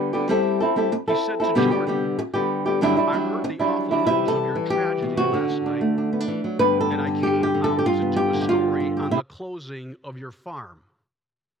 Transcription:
Already playing: D3 G3 B3 G4
0.13 D3 G3 B3 G4
0.29 G3 C4 E4 A4
0.60 C4 E4 A4
0.76 G3 C4 E4 A4
0.92 muted nylon-string guitar stroke
1.08 C4 E4 A4
1.40 C4 E4 A4
1.55 G2 B2 D3 G3 B3 G4
1.71 D3 G3 B3 G4
1.87 D3 G3 B3 G4
2.19 muted nylon-string guitar stroke
2.34 D3 G3 B3 G4
2.66 D3 G3 B3 G4
2.81 G2 D3 F#3 G3 D4 E4
2.97 F#3 G3 D4 E4
3.13 F#3 G3 D4 E4
3.44 muted nylon-string guitar stroke
3.59 F#3 G3 D4 E4
3.91 F#3 G3 D4 E4
4.07 C3 E3 G3 E4
4.28 A4
4.55 E3
4.70 G4
5.02 B2
5.17 C3 F#4
5.34 D3 D4
5.50 D4
5.66 D4
5.81 A3
5.98 D4
6.13 B3
6.20 D4
6.28 E3
6.44 F#3
6.59 G2 D3 B3 D4 B4
6.81 A4
6.92 B3
7.07 D3
7.23 G4
7.43 G4
7.54 D3
7.64 A4
7.79 G4
7.86 G2 F4
8.02 B3
8.16 G4
8.33 D3
8.41 G4
8.49 F4
8.80 D3
8.97 G4
9.11 C3 E4

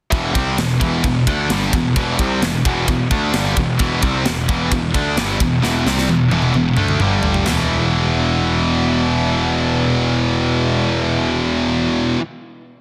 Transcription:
0.11 E1 E2 B2 E3, kick, ride
0.34 C2 C3 G3 C4, kick, ride
0.57 E1 E2 B2, snare, ride
0.80 E1 E2 B2 E3, kick, ride
1.04 E1 E2 B2, kick, ride
1.27 D2 D3 A3 D4, kick, ride
1.49 G1 G2 D3 G3, snare, ride
1.73 E1 E2 B2, kick, ride
1.96 E1 E2 B2 E3, kick, ride
2.19 C2 C3 G3 C4, kick, ride
2.42 E1 E2 B2, snare, ride
2.65 E1 E2 B2 E3, kick, ride
2.88 E1 E2 B2, kick, ride
3.11 D2 D3 A3 D4, kick, ride
3.33 G1 G2 D3 G3, snare, ride
3.57 E1 E2 B2, kick, ride
3.79 E1 E2 B2 E3, kick, ride
4.02 C2 C3 G3 C4, kick, ride
4.25 E1 E2 B2, snare, ride
4.48 E1 E2 B2 E3, kick, ride
4.71 E1 E2 B2, kick, ride
4.94 D2 D3 A3 D4, kick, ride
5.17 G1 G2 D3 G3, snare, ride
5.40 E1 E2 B2, kick, ride
5.62 E1 E2 B2 E3, snare
5.86 C2 C3 G3 C4, snare
5.98 snare
6.08 E1 E2 B2, high tom
6.31 E1 E2 B2 E3, high tom
6.42 mid tom
6.54 E1 E2 B2, mid tom
6.77 D2 D3 A3 D4, mid tom
6.88 mid tom
7.00 G1 G2 D3 G3, mid tom
7.23 floor tom
7.34 floor tom
7.44 E1 E2 B2, snare, floor tom, splash
7.48 E3

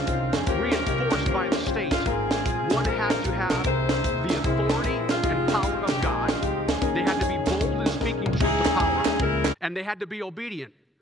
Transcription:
Already playing: C#3 D#3 G#3 C4 F4
0.07 C2 C#4 D#4 F4 C5, kick, closed hi-hat
0.33 F2 G#4, snare, closed hi-hat
0.46 D#2 D#3 F3 C#4 F4 G4 A#4 C5, kick, closed hi-hat
0.72 snare, closed hi-hat
0.86 C2 C#4 F4 G4 D#5, kick, closed hi-hat
1.11 C#2, snare, closed hi-hat
1.26 D#2 C#4 F4 G4 C5, kick, closed hi-hat
1.52 snare, closed hi-hat
1.66 F#1 C#4 F4 G4 C5, kick, closed hi-hat
1.91 G1 F4, kick, snare, closed hi-hat
2.06 G#1 G#2 F3 A#3 C4 F4 G#4 A#4, kick, closed hi-hat
2.31 snare, closed hi-hat
2.45 A#1 C4 F4 G#4 C5, kick, closed hi-hat
2.70 C2, snare, closed hi-hat
2.84 A#1 C4 D#4 F4 G#4 A#4 C5, kick, closed hi-hat
3.10 snare, closed hi-hat
3.24 A#1 C4 F4 G#4 C5, kick, closed hi-hat
3.50 B1 A#4, snare, closed hi-hat
3.64 C2 C3 E3 A#3 C4 D#4 E4 G#4 A#4 C5, kick, closed hi-hat
3.89 snare, closed hi-hat
4.04 D#2 C4 E4 G#4 C5, kick, closed hi-hat
4.29 C#2, snare, closed hi-hat
4.44 C2 G#3 A#3 C4 E4 G#4 C5, kick, closed hi-hat
4.69 snare, closed hi-hat
4.84 A#1 C4 E4 G#4 A#4, kick, closed hi-hat
5.09 G#3 C4 F4, snare, closed hi-hat
5.23 F1 F3 G#3 D#4 F4 G4 G#4, kick, closed hi-hat
5.48 snare, closed hi-hat
5.63 G1 D#4 F4 G4 G#4, kick, closed hi-hat
5.87 F1 G4, snare, closed hi-hat
6.03 A#1 C4 D#4 F4 G4 G#4 A#4, kick, closed hi-hat
6.28 F4, snare, closed hi-hat
6.41 C#2 D#4 F4 G4 G#4, kick, closed hi-hat
6.67 D2 C#4 G#4, snare, closed hi-hat
6.81 D#2 D#3 A#3 C#4 D#4 G#4 A#4, kick, closed hi-hat
7.07 snare, closed hi-hat
7.21 F2 C#4 D#4 G#4 C#5, kick, closed hi-hat
7.46 D#2, snare, closed hi-hat
7.61 C#2 C#4 D#4 G#4 C#5, kick, closed hi-hat
7.86 snare, closed hi-hat
8.00 B1 C#4 D#4 G#4 A#4, kick, snare
8.26 C2, mid tom
8.33 floor tom
8.40 C#2 C#3 E3 G#3 C#4 D#4 E4 G#4 D#5, kick, crash
8.65 D#2, snare, clap, ride
8.80 E2 G#3 C#4 D#4 E4 G4, kick, ride
9.04 D#2 G#3 C#4 D#4 E4 G#4, snare, clap, ride
9.19 C#2 C#3 D#3 G#3 A#3 C#4 E4 G#4 A#4, kick, ride
9.25 E3
9.44 snare, clap, ride

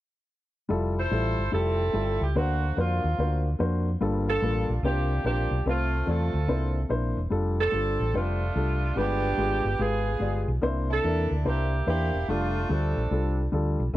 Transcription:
0.69 F1 G3 E4 F4 A4
0.98 E4 A4 C5
1.11 A1 G3 E4 F4 A4
1.38 G1
1.52 F1 G3 C4 E4 F4 G4 A4
1.93 G1 G3 E4 F4 A4
2.21 C#2 G4
2.35 D2 D3 A#3 C4 D4 F#4 C5
2.77 F2 A#3 C4 D4 F4 F#4 C5
3.04 D#2
3.18 D2 A#3 D4 F#4 C5
3.59 F2 A#3 D4 F#4 C5
4.01 G1 G2 G3 A#3 F4 A4
4.28 D4 F4 A4
4.42 A1 G3 A#3 F4 A4
4.69 A#1
4.83 C2 C3 A#3 D4 F4 G4 C5
5.24 A#1 A#3 D4 F4 G4 C5
5.51 B1
5.66 C2 C3 A3 C4 F4 C5
6.06 E2 A3 C4 F4 A4 D5
6.34 D2
6.48 C2 C3 A#3 D4 E4 C5
6.89 A#1 A#3 D4 E4 C5
7.17 E1
7.30 F1 G3 D4 F4 A4
7.59 C4 D4 A4
7.72 G1 G3 D4 F4 A4
8.00 A1
8.14 F1 G3 A3 D4 F4 C5
8.55 C2 G3 D4 F4 A4
8.96 G1 G2 G#3 B3 D4 F4 G4 B4
9.37 G#1 G#3 F4 G4 B4
9.65 G1
9.79 G#1 G#3 B3 F4 G4 G#4 B4
10.19 G1 G#3 F4 G4 D5
10.48 B1
10.62 C2 C3 A#3 D4 E4 C5
10.90 D4 E4 A4
11.03 E2 A#3 D4 E4 A#4
11.31 D2
11.44 C2 A#3 D4 E4 G4 C5
11.86 E2 A#3 D4 E4 G4 C5
12.14 E1
12.28 F1 G3 A3 D4 F4 A4
12.69 D2 G3 C4 D4 F4 A4
12.97 A#1
13.11 C2 G3 D4 F4 A4
13.52 D2 G3 D4 F4 A4
13.80 B1

